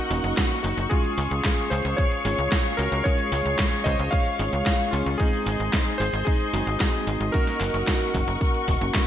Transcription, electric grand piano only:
0.00 0.34 D#4 medium
0.00 0.33 F#4 medium
0.63 0.90 D#4 medium
0.63 0.91 F#4 medium
0.90 1.68 F4 medium
0.90 1.71 G#4 loud
1.70 1.97 G#4 medium
1.70 1.98 C5 loud
1.97 2.75 G#4 medium
1.97 2.80 C#5 loud
2.77 3.04 F#4 medium
2.77 3.05 A#4 loud
3.04 3.82 G#4 medium
3.04 3.87 C#5 loud
3.84 4.11 C5 medium
3.84 4.12 D#5 loud
4.11 4.89 C#5 medium
4.11 4.94 F5 loud
4.91 5.18 C#4 medium
4.91 5.20 F4 medium
5.18 5.96 D#4 medium
5.18 5.99 G#4 loud
5.98 6.23 G#4 medium
5.98 6.24 C5 loud
6.25 7.30 D#4 medium
6.25 7.36 G#4 loud
7.32 9.06 F#4 medium
7.32 9.06 A#4 loud

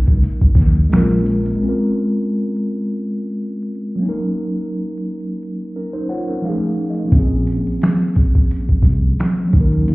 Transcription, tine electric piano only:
0.00 0.84 F#3 medium
0.00 0.86 A#3 medium
0.00 0.87 C#4 medium
0.00 0.89 D#4 medium
0.00 0.91 A#4 medium
0.90 1.54 G#3 medium
0.90 1.60 A#3 medium
0.90 0.99 C4 medium
0.95 1.62 F4 medium
0.95 1.63 A#4 medium
0.99 1.61 C#4 medium
1.56 3.95 G#3 medium
1.56 3.97 C4 medium
1.62 3.99 C#4 medium
1.62 4.01 F4 medium
1.69 4.02 A#4 medium
3.96 6.36 F#3 medium
3.96 6.38 A#3 medium
4.02 5.71 C#4 medium
4.02 5.73 D#4 medium
4.09 5.75 A#4 medium
5.76 5.94 C#4 soft
5.76 5.93 A#4 medium
5.93 6.08 D#4 medium
5.93 6.08 C5 medium
6.09 6.27 F4 medium
6.09 6.27 C#5 medium
6.09 6.41 F#5 medium
6.29 6.44 C#4 medium
6.29 6.61 A#4 medium
6.42 7.04 F3 medium
6.42 6.51 G#3 soft
6.42 7.13 C#4 medium
6.42 6.87 F5 medium
6.47 7.16 A3 medium
6.47 7.14 D#4 medium
6.47 7.15 G#4 medium
6.90 7.11 D#5 medium
7.05 9.46 F3 medium
7.05 9.48 A#3 medium
7.12 9.50 C4 medium
7.12 9.51 C#4 medium
7.19 9.53 G#4 medium
9.48 9.94 F#3 medium
9.48 9.94 A#3 medium
9.54 9.94 C#4 medium
9.54 9.94 D#4 medium
9.61 9.94 A#4 medium

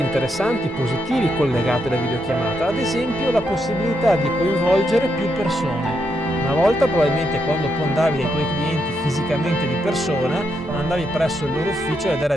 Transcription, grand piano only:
0.00 1.08 C2 soft
0.00 0.73 A3 soft
0.00 0.19 E4 soft
0.00 1.15 C5 medium
0.00 1.08 E5 medium
0.35 0.97 E4 soft
0.73 1.36 A3 soft
1.11 3.45 C2 medium
1.11 1.86 G5 medium
1.51 2.14 G2 soft
1.90 2.53 E3 soft
1.90 2.27 F5 medium
2.29 2.93 C5 soft
2.29 3.44 E5 medium
2.68 3.32 E4 soft
3.08 3.48 A3 soft
3.46 5.82 A1 medium
3.46 4.23 G5 medium
3.86 4.50 A3 soft
4.25 4.91 E4 soft
4.25 4.63 C6 medium
4.66 5.30 C5 soft
4.66 5.42 A5 medium
5.05 5.69 E4 soft
5.45 6.09 A3 soft
5.45 5.83 B5 medium
5.85 8.21 A1 medium
5.85 6.62 A5 medium
6.26 6.90 E2 soft
6.65 7.30 E4 soft
6.65 7.03 G5 medium
7.05 7.70 C5 soft
7.05 8.22 E5 medium
7.45 8.09 E4 soft
7.85 8.25 A3 soft
8.23 10.65 F2 medium
8.23 9.42 D5 medium
8.64 9.29 A3 soft
9.06 9.71 F4 soft
9.45 10.12 A4 soft
9.45 10.66 C5 medium
9.85 10.52 F4 soft
10.28 10.70 A3 soft
10.68 12.23 D2 soft
10.68 12.23 D5 soft
11.11 11.78 A3 soft
11.52 12.19 F4 soft
11.94 12.23 A4 soft

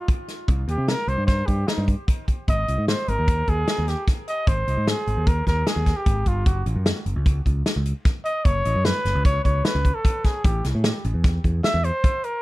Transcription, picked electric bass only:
0.48 0.64 C2 medium
0.68 0.76 D#2 medium
0.78 0.94 C3 medium
1.07 1.16 C2 medium
1.18 1.41 G2 medium
1.48 1.64 G2 medium
1.78 1.94 G2 medium
2.48 2.64 G#1 medium
2.68 2.76 C2 medium
2.78 2.94 G#2 medium
3.08 3.16 G#1 medium
3.19 3.42 D#2 medium
3.48 3.64 D#2 medium
3.78 3.94 D#2 medium
4.47 4.63 G#1 medium
4.67 4.75 C2 medium
4.77 4.93 G#2 medium
5.07 5.15 G#1 medium
5.17 5.41 D#2 medium
5.47 5.63 D#2 medium
5.76 5.92 D#2 medium
6.06 6.24 G#1 medium
6.26 6.44 G1 medium
6.46 6.62 F#1 medium
6.66 6.74 A1 medium
6.76 6.92 F#2 medium
7.06 7.14 F#1 medium
7.16 7.40 C#2 medium
7.46 7.62 C#2 medium
7.76 7.92 C#2 medium
8.45 8.61 F#1 medium
8.66 8.73 A1 medium
8.75 8.91 F#2 medium
9.05 9.13 F#1 medium
9.15 9.39 C#2 medium
9.45 9.61 C#2 medium
9.75 9.91 C#2 medium
10.45 10.60 A1 medium
10.65 10.72 C2 medium
10.75 10.90 A2 medium
11.05 11.12 A1 medium
11.14 11.38 E2 medium
11.44 11.60 E2 medium
11.74 11.90 E2 medium

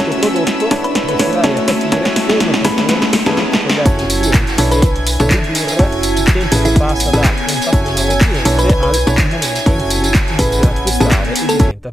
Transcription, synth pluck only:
0.84 0.91 B4 medium
0.95 1.04 B4 medium
1.09 1.21 B4 medium
2.65 2.79 B4 medium
4.71 4.78 B4 medium
4.82 4.91 B4 medium
5.20 5.33 A4 loud
6.65 6.81 E4 medium
8.59 8.66 B4 medium
8.70 8.78 B4 medium
8.83 8.96 B4 loud
10.39 10.54 B4 medium
11.49 11.65 A4 loud

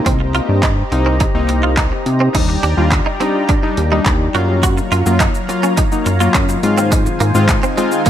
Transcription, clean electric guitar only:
0.06 0.17 C4 medium
0.20 muted clean electric guitar stroke soft
0.35 0.46 F4 medium
0.63 0.74 D#4 medium
0.92 muted clean electric guitar stroke soft
1.06 1.17 C4 medium
1.20 1.31 D#4 medium
1.49 muted clean electric guitar stroke soft
1.63 1.74 F4 medium
1.78 1.89 D#4 medium
1.92 muted clean electric guitar stroke soft
2.20 2.31 C4 medium
2.35 2.46 D#4 medium
2.49 muted clean electric guitar stroke soft
2.63 2.74 D4 medium
2.92 muted clean electric guitar stroke soft
3.06 3.17 D#4 medium
3.20 3.31 C4 medium
3.49 3.60 D4 medium
3.63 muted clean electric guitar stroke soft
3.92 4.03 D#4 medium
4.35 4.46 F#4 medium
4.63 4.74 F#4 medium
4.77 muted clean electric guitar stroke soft
4.92 5.03 F4 medium
5.20 5.31 D#4 medium
5.49 muted clean electric guitar stroke soft
5.63 5.74 C#4 medium
5.78 5.89 D#4 medium
6.06 muted clean electric guitar stroke soft
6.20 6.32 F4 medium
6.35 6.46 C#4 medium
6.49 muted clean electric guitar stroke soft
6.78 6.89 C4 medium
6.92 7.03 G#3 medium
7.06 muted clean electric guitar stroke soft
7.20 7.31 A#3 medium
7.49 muted clean electric guitar stroke soft
7.63 7.74 C4 medium
7.78 7.89 G#3 medium

